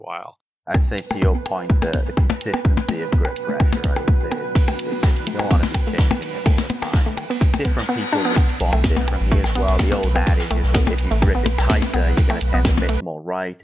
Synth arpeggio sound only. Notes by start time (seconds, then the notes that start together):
0.75 B3
1.11 A3
1.35 B3
1.70 A3
1.93 B3
2.30 A3
2.54 B3
2.89 A3
3.12 B3
3.49 A3
3.73 B3
4.08 A3
4.31 B3
4.68 A3
4.92 B3
5.27 A3
5.51 B3
5.87 A3
6.11 B3
6.46 A3
6.70 B3
7.06 A3
7.30 B3
7.65 B3
7.89 B3
8.12 D4
8.25 B3
8.36 B3
8.73 A3
8.97 B3
9.32 A3
9.55 B3
9.92 A3
10.15 B3
10.51 A3
10.74 B3
11.11 A3
11.35 B3
11.70 A3
11.94 B3
12.30 A3
12.54 B3
12.89 A3